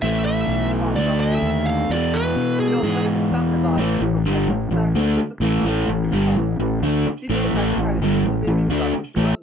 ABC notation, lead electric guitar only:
X:1
M:4/4
L:1/8
Q:1/4=128
K:Ephr
V:1 name="Lead electric guitar"
e e2 z d e2 f | d B2 ^G2 z3 | [K:C] z8 | z8 |
z8 |]